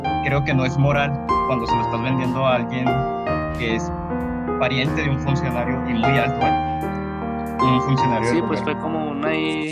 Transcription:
0, 0, Header, 1, 2, 480
1, 0, Start_track
1, 0, Tempo, 837989
1, 31, Time_signature, 4, 2, 24, 8
1, 510, Tempo, 802139
1, 2430, Tempo, 783290
1, 4830, Tempo, 837989
1, 5759, End_track
2, 0, Start_track
2, 0, Title_t, "Grand piano"
2, 0, Program_c, 0, 0
2, 0, Control_c, 0, 64, 127
2, 25, Note_on_c, 0, 79, 69
2, 34, Note_on_c, 0, 39, 42
2, 42, Control_c, 0, 64, 0
2, 125, Control_c, 0, 64, 127
2, 288, Note_on_c, 0, 53, 38
2, 523, Note_on_c, 0, 58, 42
2, 661, Note_off_c, 0, 53, 0
2, 747, Note_off_c, 0, 79, 0
2, 748, Note_on_c, 0, 84, 78
2, 757, Note_on_c, 0, 67, 38
2, 901, Note_off_c, 0, 58, 0
2, 968, Note_off_c, 0, 39, 0
2, 985, Note_on_c, 0, 82, 85
2, 990, Note_off_c, 0, 84, 0
2, 1000, Note_on_c, 0, 46, 43
2, 1139, Note_off_c, 0, 67, 0
2, 1232, Note_on_c, 0, 53, 37
2, 1381, Note_off_c, 0, 46, 0
2, 1469, Note_on_c, 0, 58, 43
2, 1615, Note_off_c, 0, 53, 0
2, 1691, Note_on_c, 0, 77, 72
2, 1703, Note_on_c, 0, 67, 38
2, 1707, Note_off_c, 0, 82, 0
2, 1852, Note_off_c, 0, 58, 0
2, 1931, Note_on_c, 0, 75, 70
2, 1939, Note_off_c, 0, 77, 0
2, 1940, Note_on_c, 0, 39, 52
2, 1945, Note_off_c, 0, 67, 0
2, 1959, Control_c, 0, 64, 0
2, 2063, Control_c, 0, 64, 127
2, 2188, Note_on_c, 0, 53, 47
2, 2430, Note_on_c, 0, 59, 48
2, 2578, Note_off_c, 0, 53, 0
2, 2661, Note_on_c, 0, 68, 49
2, 2821, Note_off_c, 0, 59, 0
2, 2888, Note_off_c, 0, 39, 0
2, 2904, Note_on_c, 0, 39, 57
2, 3052, Note_off_c, 0, 68, 0
2, 3148, Note_on_c, 0, 53, 49
2, 3382, Note_on_c, 0, 59, 45
2, 3530, Note_off_c, 0, 53, 0
2, 3616, Note_on_c, 0, 77, 85
2, 3619, Note_off_c, 0, 75, 0
2, 3625, Note_on_c, 0, 68, 49
2, 3766, Note_off_c, 0, 59, 0
2, 3836, Note_off_c, 0, 39, 0
2, 3847, Note_on_c, 0, 79, 84
2, 3859, Note_on_c, 0, 39, 52
2, 3860, Note_off_c, 0, 77, 0
2, 3865, Note_off_c, 0, 68, 0
2, 3875, Control_c, 0, 64, 0
2, 3983, Control_c, 0, 64, 127
2, 4102, Note_on_c, 0, 55, 45
2, 4341, Note_on_c, 0, 58, 48
2, 4490, Note_off_c, 0, 55, 0
2, 4571, Note_on_c, 0, 84, 89
2, 4579, Note_off_c, 0, 79, 0
2, 4585, Note_on_c, 0, 67, 48
2, 4728, Note_off_c, 0, 58, 0
2, 4802, Note_off_c, 0, 39, 0
2, 4807, Note_on_c, 0, 82, 86
2, 4821, Note_on_c, 0, 46, 49
2, 4822, Note_off_c, 0, 84, 0
2, 4967, Note_off_c, 0, 67, 0
2, 5066, Note_on_c, 0, 55, 41
2, 5198, Note_off_c, 0, 46, 0
2, 5295, Note_on_c, 0, 58, 38
2, 5441, Note_off_c, 0, 55, 0
2, 5541, Note_on_c, 0, 67, 34
2, 5688, Note_off_c, 0, 58, 0
2, 5759, Note_off_c, 0, 67, 0
2, 5759, Note_off_c, 0, 82, 0
2, 5759, End_track
0, 0, End_of_file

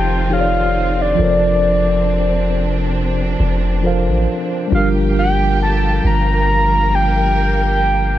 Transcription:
0, 0, Header, 1, 5, 480
1, 0, Start_track
1, 0, Key_signature, -2, "major"
1, 0, Tempo, 882353
1, 650, Time_signature, 4, 2, 24, 8
1, 4450, End_track
2, 0, Start_track
2, 0, Title_t, "Soft synth lead"
2, 0, Program_c, 0, 80
2, 0, Note_on_c, 0, 79, 96
2, 175, Note_off_c, 0, 79, 0
2, 180, Note_on_c, 0, 77, 108
2, 552, Note_on_c, 0, 74, 86
2, 560, Note_off_c, 0, 77, 0
2, 1505, Note_off_c, 0, 74, 0
2, 2581, Note_on_c, 0, 77, 93
2, 2658, Note_off_c, 0, 77, 0
2, 2821, Note_on_c, 0, 79, 99
2, 3039, Note_off_c, 0, 79, 0
2, 3060, Note_on_c, 0, 81, 106
2, 3279, Note_off_c, 0, 81, 0
2, 3300, Note_on_c, 0, 82, 110
2, 3780, Note_on_c, 0, 79, 110
2, 3788, Note_off_c, 0, 82, 0
2, 4450, Note_off_c, 0, 79, 0
2, 4450, End_track
3, 0, Start_track
3, 0, Title_t, "Tine electric piano"
3, 0, Program_c, 1, 4
3, 0, Control_c, 1, 64, 127
3, 0, Note_on_c, 1, 53, 76
3, 0, Note_on_c, 1, 63, 72
3, 0, Note_on_c, 1, 67, 71
3, 0, Note_on_c, 1, 69, 70
3, 0, Note_on_c, 1, 77, 83
3, 136, Note_off_c, 1, 53, 0
3, 143, Note_off_c, 1, 63, 0
3, 149, Note_off_c, 1, 67, 0
3, 159, Note_on_c, 1, 53, 46
3, 162, Note_off_c, 1, 77, 0
3, 165, Note_on_c, 1, 63, 44
3, 171, Note_off_c, 1, 69, 0
3, 172, Note_on_c, 1, 67, 43
3, 178, Note_on_c, 1, 69, 44
3, 184, Note_on_c, 1, 73, 43
3, 215, Note_off_c, 1, 73, 0
3, 220, Note_on_c, 1, 74, 52
3, 619, Note_off_c, 1, 53, 0
3, 626, Note_on_c, 1, 53, 65
3, 635, Note_on_c, 1, 65, 58
3, 639, Note_off_c, 1, 69, 0
3, 646, Note_on_c, 1, 69, 65
3, 647, Note_off_c, 1, 63, 0
3, 651, Note_off_c, 1, 67, 0
3, 656, Note_on_c, 1, 70, 64
3, 657, Control_c, 1, 64, 0
3, 666, Note_on_c, 1, 72, 58
3, 675, Note_off_c, 1, 74, 0
3, 676, Note_on_c, 1, 73, 58
3, 701, Note_off_c, 1, 73, 0
3, 712, Note_on_c, 1, 74, 76
3, 741, Control_c, 1, 64, 127
3, 2056, Note_off_c, 1, 53, 0
3, 2061, Note_off_c, 1, 65, 0
3, 2066, Note_off_c, 1, 69, 0
3, 2071, Note_off_c, 1, 70, 0
3, 2076, Note_off_c, 1, 72, 0
3, 2079, Note_on_c, 1, 53, 54
3, 2084, Note_on_c, 1, 65, 48
3, 2089, Note_on_c, 1, 69, 50
3, 2094, Note_on_c, 1, 70, 52
3, 2099, Note_off_c, 1, 74, 0
3, 2100, Note_on_c, 1, 72, 50
3, 2104, Note_on_c, 1, 77, 57
3, 2545, Note_on_c, 1, 55, 64
3, 2558, Note_on_c, 1, 62, 61
3, 2564, Note_off_c, 1, 53, 0
3, 2564, Note_off_c, 1, 65, 0
3, 2569, Note_off_c, 1, 69, 0
3, 2570, Note_on_c, 1, 65, 62
3, 2572, Note_off_c, 1, 70, 0
3, 2575, Note_off_c, 1, 72, 0
3, 2577, Note_off_c, 1, 77, 0
3, 2577, Control_c, 1, 64, 0
3, 2583, Note_on_c, 1, 67, 62
3, 2596, Note_on_c, 1, 70, 74
3, 2681, Control_c, 1, 64, 127
3, 4450, Note_off_c, 1, 55, 0
3, 4450, Note_off_c, 1, 62, 0
3, 4450, Note_off_c, 1, 65, 0
3, 4450, Note_off_c, 1, 67, 0
3, 4450, Note_off_c, 1, 70, 0
3, 4450, End_track
4, 0, Start_track
4, 0, Title_t, "String section"
4, 0, Program_c, 2, 48
4, 0, Note_on_c, 2, 51, 75
4, 0, Note_on_c, 2, 60, 71
4, 0, Note_on_c, 2, 65, 78
4, 628, Note_off_c, 2, 51, 0
4, 629, Note_off_c, 2, 65, 0
4, 649, Note_on_c, 2, 48, 69
4, 650, Note_on_c, 2, 62, 73
4, 2548, Note_off_c, 2, 60, 0
4, 2550, Note_off_c, 2, 48, 0
4, 2550, Note_off_c, 2, 62, 0
4, 2569, Note_on_c, 2, 53, 66
4, 2569, Note_on_c, 2, 58, 65
4, 2569, Note_on_c, 2, 67, 75
4, 3520, Note_off_c, 2, 67, 0
4, 3529, Note_on_c, 2, 70, 76
4, 4450, Note_off_c, 2, 53, 0
4, 4450, Note_off_c, 2, 58, 0
4, 4450, Note_off_c, 2, 70, 0
4, 4450, End_track
5, 0, Start_track
5, 0, Title_t, "808-style bass"
5, 0, Program_c, 3, 38
5, 0, Note_on_c, 3, 29, 100
5, 628, Note_off_c, 3, 29, 0
5, 650, Note_on_c, 3, 29, 108
5, 1828, Note_off_c, 3, 29, 0
5, 1850, Note_on_c, 3, 29, 105
5, 2220, Note_on_c, 3, 33, 96
5, 2228, Note_off_c, 3, 29, 0
5, 2325, Note_off_c, 3, 33, 0
5, 2570, Note_on_c, 3, 31, 110
5, 3268, Note_off_c, 3, 31, 0
5, 3289, Note_on_c, 3, 31, 100
5, 4450, Note_off_c, 3, 31, 0
5, 4450, End_track
0, 0, End_of_file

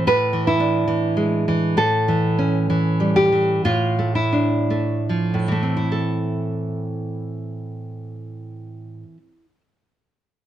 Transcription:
0, 0, Header, 1, 2, 480
1, 0, Start_track
1, 0, Key_signature, 0, "minor"
1, 0, Tempo, 811908
1, 33, Time_signature, 2, 2, 24, 8
1, 513, Tempo, 906344
1, 1473, Tempo, 944882
1, 1953, Tempo, 1052632
1, 2433, Tempo, 1214575
1, 2913, Tempo, 1156069
1, 4812, End_track
2, 0, Start_track
2, 0, Title_t, "Nylon-string guitar"
2, 0, Program_c, 0, 24
2, 41, Note_on_c, 0, 45, 45
2, 44, Note_on_c, 0, 71, 77
2, 195, Note_on_c, 0, 52, 39
2, 266, Note_off_c, 0, 71, 0
2, 279, Note_on_c, 0, 64, 63
2, 354, Note_on_c, 0, 62, 44
2, 511, Note_off_c, 0, 52, 0
2, 517, Note_on_c, 0, 52, 41
2, 671, Note_on_c, 0, 56, 40
2, 831, Note_off_c, 0, 52, 0
2, 837, Note_on_c, 0, 52, 38
2, 978, Note_off_c, 0, 45, 0
2, 978, Note_off_c, 0, 64, 0
2, 991, Note_on_c, 0, 45, 50
2, 994, Note_on_c, 0, 69, 72
2, 997, Note_off_c, 0, 62, 0
2, 998, Note_off_c, 0, 52, 0
2, 998, Note_off_c, 0, 56, 0
2, 1156, Note_on_c, 0, 52, 43
2, 1317, Note_on_c, 0, 61, 40
2, 1475, Note_off_c, 0, 52, 0
2, 1481, Note_on_c, 0, 52, 40
2, 1635, Note_on_c, 0, 55, 39
2, 1688, Note_off_c, 0, 69, 0
2, 1717, Note_on_c, 0, 67, 66
2, 1793, Note_off_c, 0, 52, 0
2, 1799, Note_on_c, 0, 52, 40
2, 1930, Note_off_c, 0, 45, 0
2, 1947, Note_off_c, 0, 67, 0
2, 1955, Note_off_c, 0, 61, 0
2, 1956, Note_off_c, 0, 55, 0
2, 1957, Note_off_c, 0, 52, 0
2, 1963, Note_on_c, 0, 45, 48
2, 1964, Note_on_c, 0, 65, 63
2, 2118, Note_on_c, 0, 57, 37
2, 2181, Note_off_c, 0, 65, 0
2, 2193, Note_on_c, 0, 64, 53
2, 2272, Note_on_c, 0, 62, 35
2, 2438, Note_off_c, 0, 57, 0
2, 2443, Note_on_c, 0, 57, 33
2, 2597, Note_on_c, 0, 53, 32
2, 2690, Note_off_c, 0, 45, 0
2, 2694, Note_on_c, 0, 45, 39
2, 2750, Note_on_c, 0, 52, 30
2, 2759, Note_off_c, 0, 57, 0
2, 2762, Note_off_c, 0, 53, 0
2, 2764, Note_on_c, 0, 57, 28
2, 2808, Note_on_c, 0, 60, 30
2, 2858, Note_off_c, 0, 64, 0
2, 2863, Note_on_c, 0, 64, 32
2, 2916, Note_off_c, 0, 62, 0
2, 2917, Note_off_c, 0, 57, 0
2, 2923, Note_on_c, 0, 69, 38
2, 4214, Note_off_c, 0, 45, 0
2, 4273, Note_off_c, 0, 52, 0
2, 4334, Note_off_c, 0, 60, 0
2, 4392, Note_off_c, 0, 64, 0
2, 4454, Note_off_c, 0, 69, 0
2, 4812, End_track
0, 0, End_of_file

